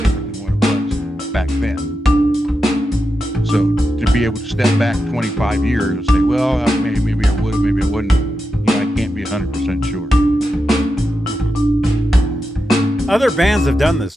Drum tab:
HH |xxxxxxx|xxxxxxx|xxxxxxx|xxxxxxx|
SD |--o--o-|--o----|--o-o--|--o----|
BD |o------|o------|o------|o---o--|

HH |xxxxxxx|xxxxxxx|xxxxxxx|
SD |--o----|-oo---o|--o----|
BD |o------|o------|o------|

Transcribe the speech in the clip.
different than what it was back then. So to be able to step back 25 years and say, well, I, maybe maybe I would have, maybe I wouldn't. You know, I can't be 100 percent sure. Mm-hmm. Other bands have done this